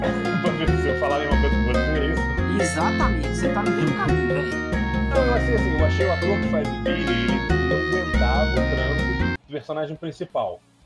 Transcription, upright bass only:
Already playing: A#1
0.67 D#2
1.31 C2
2.37 F2
3.01 A#1
4.08 D#2
4.72 C2
5.78 F2
6.42 A#1
7.49 D#2
8.13 C2
9.19 F2

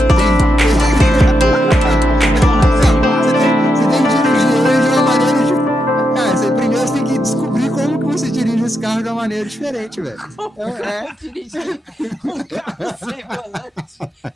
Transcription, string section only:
Already playing: C3 E3 A3 E4
6.27 C3 E3 A3 E4

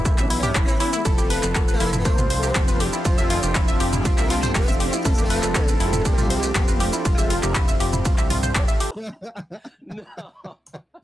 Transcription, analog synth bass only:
Already playing: E1
0.18 B1
0.55 E1
1.05 F1
1.43 F1
1.80 F1
2.18 C2
2.55 F1
3.05 F1
3.43 F1
3.80 F1
4.18 C2
4.55 F1
5.05 F1
5.43 F1
5.80 F1
6.18 C2
6.55 F1
7.05 F1
7.43 F1
7.80 F1
8.18 C2
8.55 F1

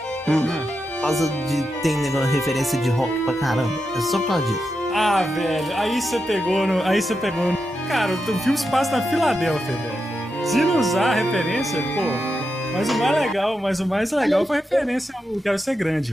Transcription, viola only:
0.26 G#4
0.47 G4
0.89 F4
1.31 D#4
1.74 D4
2.17 G4
2.60 F4
3.02 E4
3.46 D#4
3.87 F4
4.31 G4
4.72 F4
5.15 D#4
5.59 D4
6.02 D#4
6.88 F4
7.11 G4
7.32 F4
7.75 D#4
8.19 D4
8.61 C4
9.04 F4
9.47 D#4
9.89 D4
10.32 F4
11.15 F4
11.37 D#4
11.58 D4
11.78 C4
11.99 A#3
12.20 C4
12.41 D4
12.62 D#4
12.82 F4
13.04 G4
13.25 D#4

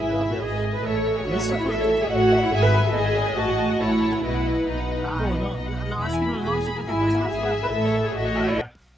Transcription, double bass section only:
0.00 G#1
0.41 G#1
0.84 A1
1.26 A1
1.69 A1
2.11 A1
2.53 G#1
2.95 G#1
3.37 A1
3.81 A1
4.24 B1
4.68 B1
5.12 B1
5.57 B1
6.00 E1
6.44 E1
6.88 G#1
7.30 G#1
7.73 A1
8.16 A1

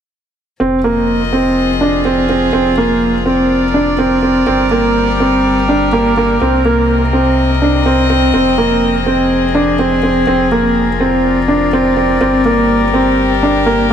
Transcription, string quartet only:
0.61 F3
0.88 F4 D#5
1.47 G#4
3.34 D5
3.42 A#4
4.48 G3
4.56 G4
6.42 C3
6.73 C4
6.90 D#5
8.36 F3
8.94 G#4
10.48 F4 A#4
11.17 D5
12.23 G3
12.46 G4

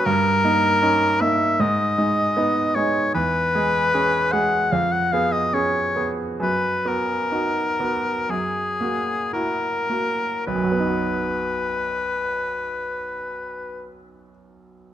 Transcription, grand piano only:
0.06 G2
0.44 A#3 D#4
0.82 C#4 D#4
1.21 A#3 D#4
1.60 G#2
1.98 G#3 D#4
2.37 B3 D#4
2.76 G#3 D#4
3.15 E2
3.55 G#3 G#4
3.94 C#4 G#4
4.33 G#3 G#4
4.72 F2
5.13 B3 G#4
5.54 C#4 G#4
5.96 B3 G#4
6.40 F#2
6.85 B3 F#4
7.32 D#4 F#4
7.80 B3 F#4
8.29 F#2
8.81 A#3 F#4
9.33 E4 F#4
9.89 A#3 F#4
10.47 B1
10.55 F#2
10.64 F#3
10.72 B3
10.79 D#4
10.87 F#4

